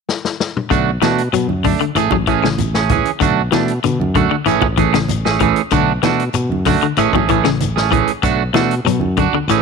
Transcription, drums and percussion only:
0.09 snare
0.25 snare
0.40 snare
0.57 mid tom
0.71 kick, closed hi-hat, shekere
1.02 snare, closed hi-hat, high conga, claves, shekere
1.18 closed hi-hat
1.33 closed hi-hat, high conga, claves, shekere
1.49 high conga
1.64 kick, open hi-hat, low conga, shekere
1.80 closed hi-hat
1.95 closed hi-hat, claves, shekere
2.11 kick, high conga
2.27 kick, closed hi-hat, shekere
2.43 snare, claves
2.58 closed hi-hat, high conga, shekere
2.74 snare
2.89 kick, closed hi-hat, high conga, low conga, claves, shekere
3.05 closed hi-hat
3.21 kick, closed hi-hat, high conga, low conga, shekere
3.52 snare, closed hi-hat, high conga, claves, shekere
3.68 closed hi-hat
3.83 closed hi-hat, high conga, claves, shekere
4.01 high conga
4.15 kick, closed hi-hat, low conga, shekere
4.46 closed hi-hat, high conga, claves, shekere
4.62 kick, high conga
4.77 kick, closed hi-hat, low conga, shekere
4.94 snare, closed hi-hat, claves
5.08 closed hi-hat, high conga, shekere
5.25 snare
5.40 kick, closed hi-hat, low conga, claves, shekere
5.56 closed hi-hat
5.71 kick, closed hi-hat, high conga, low conga, shekere
6.03 snare, closed hi-hat, high conga, claves, shekere
6.20 closed hi-hat
6.34 closed hi-hat, high conga, claves, shekere
6.52 high conga
6.65 kick, snare, open hi-hat, low conga, shekere
6.82 closed hi-hat
6.97 closed hi-hat, high conga, claves, shekere
7.13 kick, high conga
7.29 kick, closed hi-hat, low conga, shekere
7.44 snare, claves
7.60 closed hi-hat, high conga, shekere
7.77 snare
7.91 kick, closed hi-hat, low conga, claves, shekere
8.08 closed hi-hat
8.23 kick, closed hi-hat, shekere
8.54 snare, closed hi-hat, high conga, claves, shekere
8.71 closed hi-hat
8.85 closed hi-hat, claves, shekere
9.01 high conga
9.17 kick, closed hi-hat, low conga, shekere
9.34 high conga
9.48 closed hi-hat, claves, shekere

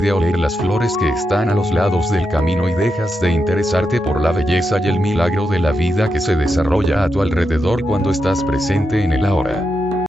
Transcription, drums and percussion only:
0.59 kendang high, kendang low
0.83 kendang slap
1.05 kendang low
1.28 kendang slap
1.50 kendang low
1.72 kendang slap
2.17 kendang slap
2.39 kendang high, kendang low
2.60 kendang slap
2.82 kendang high
3.03 kendang slap
3.25 kendang high
3.46 kendang slap
3.87 kendang slap
4.07 kendang high, kendang low
4.27 kendang slap
4.47 kendang low
4.67 kendang slap
4.87 kendang low
5.07 kendang slap
5.48 kendang slap
5.67 kendang high
5.88 kendang slap
6.06 kendang high, kendang low
6.46 kendang high
6.64 kendang slap
6.84 kendang high
7.05 kendang slap
7.42 kendang slap
7.62 kendang low
7.82 kendang slap
8.00 kendang low
8.20 kendang slap
8.38 kendang high
8.57 kendang slap
8.76 kendang high, kendang low
8.95 kendang slap
9.15 kendang low
9.35 kendang slap
9.54 kendang high
9.74 kendang slap
9.91 kendang high

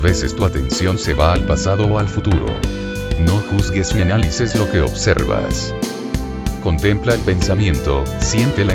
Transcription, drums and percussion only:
0.08 kick, closed hi-hat
0.24 closed hi-hat
0.40 closed hi-hat
0.56 closed hi-hat
0.72 snare
0.88 closed hi-hat
1.04 closed hi-hat
1.20 closed hi-hat
1.36 kick, high tom
1.52 high tom
1.84 mid tom
1.99 mid tom
2.31 floor tom
2.47 floor tom
2.63 kick, crash, tambourine
2.95 closed hi-hat
3.11 kick
3.27 snare, closed hi-hat, tambourine
3.59 kick, closed hi-hat, tambourine
3.91 kick, closed hi-hat, tambourine
4.23 kick, closed hi-hat, tambourine
4.55 snare, closed hi-hat, tambourine
4.87 closed hi-hat, tambourine
5.19 kick, closed hi-hat, tambourine
5.51 kick, closed hi-hat
5.82 snare, closed hi-hat, tambourine
6.14 kick, closed hi-hat, tambourine
6.46 kick, closed hi-hat, tambourine
6.78 closed hi-hat, tambourine
7.10 snare, closed hi-hat, tambourine
7.42 kick, closed hi-hat, tambourine
7.74 closed hi-hat, tambourine
8.06 closed hi-hat
8.22 kick
8.38 snare, closed hi-hat, tambourine
8.69 kick, tambourine

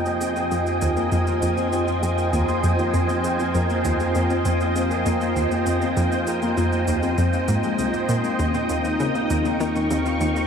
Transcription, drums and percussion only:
0.06 shaker
0.21 low bongo, shaker
0.36 shaker
0.51 shaker
0.66 shaker
0.81 shaker
0.97 low bongo, shaker
1.12 shaker
1.27 shaker
1.42 shaker
1.57 shaker
1.73 low bongo, shaker
1.88 shaker
2.03 shaker
2.18 shaker
2.33 shaker
2.48 low bongo, shaker
2.64 shaker
2.79 shaker
2.94 shaker
3.09 shaker
3.24 low bongo, shaker
3.39 shaker
3.54 shaker
3.70 shaker
3.85 shaker
4.00 low bongo, shaker
4.15 shaker
4.30 shaker
4.45 shaker
4.61 shaker
4.76 low bongo, shaker
4.91 shaker
5.06 shaker
5.21 shaker
5.36 shaker
5.51 low bongo, shaker
5.66 shaker
5.82 shaker
5.97 shaker
6.12 shaker
6.27 low bongo, shaker
6.42 shaker
6.57 shaker
6.72 shaker
6.87 shaker
7.03 low bongo, shaker
7.18 shaker
7.33 shaker
7.48 shaker
7.63 shaker
7.79 low bongo, shaker
7.94 shaker
8.09 shaker
8.24 shaker
8.39 low bongo, shaker
8.54 shaker
8.69 shaker
8.85 shaker
9.00 shaker
9.15 low bongo, shaker
9.30 shaker
9.45 shaker
9.60 shaker
9.76 shaker
9.91 low bongo, shaker
10.06 shaker
10.21 shaker
10.36 shaker

